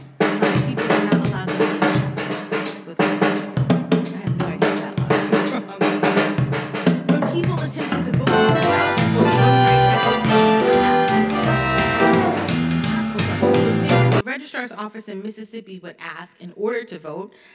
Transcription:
0.20 snare
0.42 snare
0.55 kick, hi-hat pedal
0.77 snare
0.90 snare
1.12 high tom
1.25 kick, hi-hat pedal
1.47 snare
1.60 snare
1.82 snare
1.95 kick, hi-hat pedal
2.17 snare
2.30 snare
2.51 snare
2.65 hi-hat pedal
2.99 snare
3.21 snare
3.35 hi-hat pedal
3.57 kick
3.70 high tom
3.92 high tom
4.05 hi-hat pedal
4.27 kick
4.40 floor tom
4.62 snare
4.75 hi-hat pedal
4.98 kick
5.10 snare
5.32 snare
5.46 hi-hat pedal
5.81 snare
6.03 snare
6.16 snare, hi-hat pedal
6.38 kick
6.52 snare
6.73 snare
6.86 hi-hat pedal, high tom
7.09 high tom
7.22 mid tom
7.44 kick
7.57 hi-hat pedal, mid tom
7.79 snare
7.92 floor tom
8.14 kick
8.27 A3 C4 D4 F#4 A4 C5 F#5, floor tom, hi-hat pedal
8.49 C4 E4 F#4 A4 E5, kick
8.61 G1 B3 D4 F4, kick, ride
8.66 D4 G4 B4 F5
8.97 A1, kick, hi-hat pedal, ride
9.19 G3 A3 B3 D4 F4 B4
9.23 F4 B4 D5 A5
9.31 B1 B3 D4 G4, kick, ride
9.37 F4 B4 D5 G5
9.67 C2, kick, hi-hat pedal, ride
9.88 D3 F3 B3, muted upright bass stroke, ride
9.93 G4 D5 F5 B5
10.01 D2 D3 F3 B3 G4 F5, kick, ride
10.06 D5 B5
10.24 D3 F3 A3 G4 F5 A5, kick, crash
10.28 D5
10.37 F2, hi-hat pedal
10.60 G3 B3 D4 F4 G4 B4 D5 G5, muted upright bass stroke, ride
10.73 E2, kick, ride
11.08 D2 F3 B3 D4 G4, kick, hi-hat pedal, ride
11.29 F3 B3 D4 F4 G4 D5, ride
11.41 C2 G3 A#3 C4 E4 G4 A#4 E5, kick, ride
11.78 F2, kick, hi-hat pedal, ride
11.99 E3 G3 A#3 C4 E4 G4 A#4, ride
12.13 G2, kick, ride
12.35 snare
12.48 E2, kick, hi-hat pedal, ride
12.71 ride
12.83 D2, kick, ride
13.18 G1, kick, hi-hat pedal, ride
13.40 F3 G3 B3 D4 F4 G4 B4
13.54 A1, kick, ride
13.89 B1 G3 B3 D4 F4 G4 B4 F5, kick, hi-hat pedal, ride
14.12 G3 A#3 C4 E4 G4 A#4 E5, snare, ride

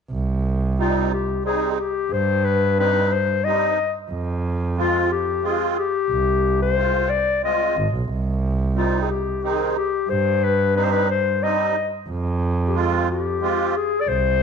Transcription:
0.11 C2
0.78 G3 C4 D#4 F4
1.13 G4
1.44 G3 C4 D#4 G#4
1.72 G#4
1.79 G4
2.11 G2 C5
2.45 B4
2.78 G3 C4 D#4 B4
3.13 C5
3.44 G3 C4 D#4 D#5
4.11 F2
4.77 G#3 C4 F4
5.11 G4
5.42 G#3 C4 F4 G#4
5.70 G#4
5.79 G4
6.11 C2
6.62 C5
6.75 G#3 C4 F4
7.10 D5
7.43 G#3 C4 F4 D#5
7.77 G#1
7.94 B1
8.10 C2
8.75 G3 C4 D#4 F4
9.02 G#4
9.10 G4
9.42 D#3 C4 D#4 G#4
9.77 G4
10.09 G2 C5
10.44 B4
10.75 G3 C4 D#4 B4
10.84 C5
10.92 B4
11.10 C5
11.41 G3 C4 D#4 D#5
12.09 F2
12.68 G4
12.74 G#3 C4 F4
13.11 G4
13.41 G#3 C4 F4
13.77 G#4
14.01 D5
14.08 C2 C5

